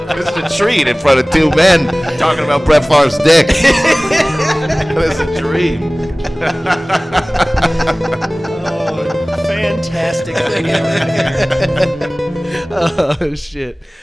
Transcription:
Already playing: A2 E3 A3
0.02 G3
0.10 C5
0.17 C5
0.26 C5
0.34 E3
0.43 D5
0.51 D5
0.59 D5
0.68 A3
0.77 D5
0.87 D5
0.94 D5
1.03 F2
1.12 C5
1.20 C5
1.27 C5
1.35 F3
1.44 C5
1.53 C5
1.61 C5
1.68 C3
1.77 B4
1.85 B4
1.93 B4
2.02 B2
2.09 B4
2.18 B4
2.25 B4
2.34 F3
2.41 C5
2.51 C5
2.58 C5
2.65 C3
2.74 E5
2.83 E5
2.90 E5
2.98 D3
3.05 D5
3.13 D5
3.20 D5
3.28 F3
3.37 C5
3.43 C5
3.52 C5
3.60 A#3
3.69 C5
3.77 C5
3.86 C5
3.94 A3
4.04 G4
4.11 G4
4.20 G4
4.29 D#3
4.39 A4
4.46 A4
4.55 A4
4.66 F#3
4.72 G#4
4.80 G#4
4.90 G#4
5.00 E2
5.10 A4
5.19 A4
5.27 A4
5.35 E3
5.45 A4
5.55 A4
5.63 A4
5.73 B2
5.82 G#4
5.90 G#4
5.99 G#4
6.09 A2
6.19 G#4
6.27 G#4
6.36 G#4
6.45 E3
6.54 G#4
6.65 G#4
6.72 G#4
6.81 B2
6.92 G#4
7.01 G#4
7.12 G#4
7.19 A2
7.29 C5
7.38 C5
7.46 C5
7.58 E3
7.65 B4
7.74 B4
7.82 B4
7.93 A3
8.01 B4
8.08 B4
8.16 B4
8.24 G3
8.31 A4
8.39 A4
8.48 A4
8.56 E3
8.65 D5
8.71 D5
8.80 D5
8.88 A3
8.98 C5
9.05 C5
9.14 C5
9.21 E2
9.28 D5
9.38 D5
9.44 D5
9.55 E3
9.63 C5
9.70 C5
9.87 B2
9.94 C5
10.03 C5
10.13 C5
10.23 A2
10.31 B4
10.40 B4
10.50 B4
10.59 E3
10.69 E5
10.78 E5
10.84 E5
10.92 B2
11.01 E5
11.09 E5
11.19 E5
11.25 C3
11.34 C5
11.42 C5
11.51 C5
11.60 E3
11.69 C5
11.79 C5
11.86 C5
11.93 D3
12.01 B4
12.10 B4
12.19 B4
12.27 F3
12.36 B4
12.45 B4
12.54 B4
12.62 E2
12.70 G#4
12.81 G#4
12.90 G#4

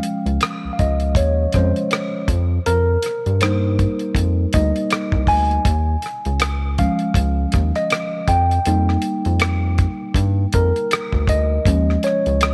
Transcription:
Already playing: F3 G#3 C#4 F5
0.03 closed hi-hat
0.26 C#2, closed hi-hat
0.41 cross-stick, closed hi-hat
0.65 C#2
0.73 F5
0.79 C#2 D#5, kick, closed hi-hat
1.00 closed hi-hat
1.15 D#2 C#5, kick, closed hi-hat
1.52 F2 F3 G#3 C5, kick, cross-stick, closed hi-hat
1.57 C#4
1.76 closed hi-hat
1.91 cross-stick, closed hi-hat
2.28 F2, kick, closed hi-hat
2.66 F2 A#4, closed hi-hat
3.02 cross-stick, closed hi-hat
3.26 G2, closed hi-hat
3.41 G3 A#3 D#4 C5, cross-stick, closed hi-hat
3.79 kick, closed hi-hat
3.99 closed hi-hat
4.15 F2, kick, closed hi-hat
4.53 D2 G3 A#3 D#4 D#5, kick, cross-stick, closed hi-hat
4.76 closed hi-hat
4.90 cross-stick, closed hi-hat
5.12 C2, kick
5.27 D2 G#5, kick, open hi-hat
5.51 closed hi-hat
5.65 D#2, kick, closed hi-hat
6.02 cross-stick, closed hi-hat
6.25 C#2, closed hi-hat
6.40 cross-stick, closed hi-hat
6.78 F3 G#3 C#4 F5, kick, closed hi-hat
6.99 closed hi-hat
7.14 C#2, kick, closed hi-hat
7.52 D#2, kick, cross-stick, closed hi-hat
7.75 D#5, cross-stick, closed hi-hat
7.90 cross-stick, closed hi-hat
8.28 F2 G5, kick, closed hi-hat
8.51 closed hi-hat
8.65 F2 G3 A#3 D#4, closed hi-hat
8.89 cross-stick
9.02 closed hi-hat
9.25 F2, closed hi-hat
9.40 cross-stick, closed hi-hat
9.78 kick, closed hi-hat
10.14 G2, kick, closed hi-hat
10.53 F2 A#4, kick, closed hi-hat
10.76 closed hi-hat
10.91 cross-stick, closed hi-hat
11.12 D2, kick
11.27 D2 D#5, kick, closed hi-hat
11.65 D#2 F3 G#3 C#4, kick, closed hi-hat
11.90 cross-stick
12.03 C#5, cross-stick, closed hi-hat
12.26 C#2, closed hi-hat
12.41 cross-stick, closed hi-hat

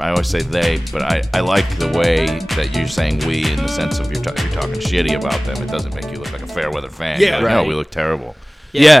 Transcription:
0.16 A2, kick, closed hi-hat
0.29 G2, closed hi-hat
0.40 C3, open hi-hat
0.53 A2, closed hi-hat
0.63 C3, kick, clap, closed hi-hat
0.76 C4, closed hi-hat
0.87 A3, open hi-hat
1.00 G3, closed hi-hat
1.10 A3, kick, closed hi-hat
1.23 A2, closed hi-hat
1.34 B2 A3 E4 E5, open hi-hat
1.46 E3, closed hi-hat
1.57 A2, kick, clap, closed hi-hat
1.70 G2, closed hi-hat
1.80 C3 D4, open hi-hat
1.93 A2 A3 D4 E4 E5, closed hi-hat
2.04 C3, kick, closed hi-hat
2.17 C4 E4, closed hi-hat
2.27 A3 E4 D5, open hi-hat
2.40 G3, closed hi-hat
2.51 A3, kick, clap, closed hi-hat
2.64 A2, closed hi-hat
2.74 B2 A3 E4 E5, open hi-hat
2.87 E3, closed hi-hat
2.98 A2, kick, closed hi-hat
3.10 G2, closed hi-hat
3.21 C3, clap, open hi-hat
3.34 A2, closed hi-hat
3.44 C3, kick, clap, closed hi-hat
3.57 C4 D4, closed hi-hat
3.68 A3, open hi-hat
3.81 G3, closed hi-hat
3.91 A3 A4, kick, closed hi-hat
4.04 A2, closed hi-hat
4.15 B2, open hi-hat
4.28 E3, closed hi-hat
4.38 A2, kick, clap, closed hi-hat
4.51 G2, closed hi-hat
4.62 C3, open hi-hat
4.75 A2, closed hi-hat
4.85 C3, kick, closed hi-hat
4.98 C4, closed hi-hat
5.08 A3 E4 E5, open hi-hat
5.21 G3, closed hi-hat
5.32 A3, kick, clap, closed hi-hat
5.45 A2, closed hi-hat
5.55 B2, open hi-hat
5.68 E3 A3 E4 E5, closed hi-hat
5.79 A2, kick, closed hi-hat
5.92 G2, closed hi-hat
6.02 C3 A3 E4 D5, open hi-hat
6.15 A2, closed hi-hat
6.26 C3, kick, clap, closed hi-hat
6.39 C4, closed hi-hat
6.49 A3 E4 E5, open hi-hat
6.62 G3, closed hi-hat
6.73 A3, kick, closed hi-hat
6.86 A2, closed hi-hat
6.96 A2, clap, open hi-hat
7.09 A1, closed hi-hat
7.19 A2, kick, clap, closed hi-hat
7.32 A2, closed hi-hat
7.43 C3, open hi-hat
7.56 C3, closed hi-hat

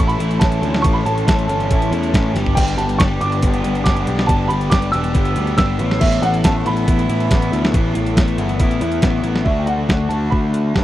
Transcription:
Already playing: A2 E3 A3 C#4 E4 A4 C#5 A5
0.00 A1 A3 C#4 E4 A4
0.07 B5, closed hi-hat
0.19 A1 E3 A3 C#4 A4, closed hi-hat
0.31 closed hi-hat
0.39 A1 E3 A3 C#4 A5, kick, snare, closed hi-hat
0.44 A4
0.52 closed hi-hat
0.61 D2 A3 C#4 A4, closed hi-hat
0.74 snare
0.82 A1 A2 E3 A3 C#4 C#6, kick, closed hi-hat
0.86 A4
0.93 B5
1.05 A1 A3 C#4 A4 A5, closed hi-hat
1.18 closed hi-hat
1.26 A1 E3 A3 C#4 A4, kick, snare, closed hi-hat
1.39 closed hi-hat
1.48 G1 E3 A3 C#4 A4, closed hi-hat
1.60 closed hi-hat
1.69 A1 E3 A3 C#4 E4 A4, kick, closed hi-hat
1.82 closed hi-hat
1.91 E2 E3 A3 C#4 A4, closed hi-hat
2.03 closed hi-hat
2.13 A1 E3 A3 C#4 A4, kick, snare, closed hi-hat
2.34 G1 G3 B3 D4 G4 B4 D5 A5, snare, closed hi-hat
2.46 floor tom
2.55 G1 G3 B3 D4 G4 G5, kick, closed hi-hat, crash
2.68 closed hi-hat
2.78 G1 D4 G4 A5, closed hi-hat
2.89 closed hi-hat
2.99 G1 G3 B3 D4 C#6, kick, snare, closed hi-hat
3.03 G4
3.21 G1 B3 D4 G4 D6, closed hi-hat
3.32 closed hi-hat
3.42 G1 B3 D4 G4, kick, closed hi-hat
3.54 closed hi-hat
3.64 G1 G3 B3 D4 G4, closed hi-hat
3.75 closed hi-hat
3.84 G1 B3 D4 D6, kick, snare, closed hi-hat
3.88 G4
3.97 closed hi-hat
4.07 B1 G3 D4 G4, closed hi-hat
4.19 snare
4.27 G1 G3 B3 D4 G4 A5, kick, closed hi-hat
4.48 G1 G4 B5, closed hi-hat
4.52 D4
4.61 closed hi-hat
4.70 G1 G3 B3 D4 D6, kick, snare, closed hi-hat
4.74 G4
4.82 closed hi-hat
4.92 E1 B3 D4 G4 E6, closed hi-hat
5.04 closed hi-hat
5.14 G1 B3 D4 G4, kick, closed hi-hat
5.25 closed hi-hat
5.35 D2 G3 B3 D4 G4, closed hi-hat
5.47 closed hi-hat
5.57 G1 B3 D4 G4 E6, kick, snare, closed hi-hat
5.79 A1 A2 E3 B3 E4 A4 E5 B5, closed hi-hat
5.91 snare
6.00 A1 A2 E3 B3 E4 E5, kick, crash
6.12 closed hi-hat
6.22 A1 B3 E4 F#5, closed hi-hat
6.34 closed hi-hat
6.44 A1 E3 A3 B3 E4 A5, kick, snare, closed hi-hat
6.65 A1 B3 E4 B5, closed hi-hat
6.69 E3
6.77 closed hi-hat
6.88 A1 E3 B3 E4, kick, closed hi-hat
6.99 closed hi-hat
7.09 A1 E3 A3 B3 E4, closed hi-hat
7.20 closed hi-hat
7.30 A1 E3 B3 E4, kick, snare, closed hi-hat
7.42 closed hi-hat
7.52 D2 A3 B3 E4, closed hi-hat
7.65 snare
7.73 A1 A2 E3 B3 E4, kick, closed hi-hat
7.95 A1 B3 E4, closed hi-hat
8.06 closed hi-hat
8.16 A1 E3 A3 B3 E4, kick, snare, closed hi-hat
8.28 closed hi-hat
8.38 G1 E3 B3 E4, closed hi-hat
8.49 closed hi-hat
8.60 A1 E3 B3 E4, kick, closed hi-hat
8.71 closed hi-hat
8.81 E2 E3 A3 B3 E4, closed hi-hat
8.92 closed hi-hat
9.02 A1 E3 B3 E4, kick, snare, closed hi-hat
9.23 A1 A3 B3 E4, closed hi-hat
9.36 snare
9.45 D2 D3 A3 D4 F#4 E5, kick
9.59 G5
9.66 F#5, closed hi-hat
9.89 D2, kick, snare
10.09 D2 D4 F#4 A5, closed hi-hat
10.13 A3
10.30 D2 B5, kick
10.54 closed hi-hat
10.74 G2 A3 D4 F#4, kick, snare

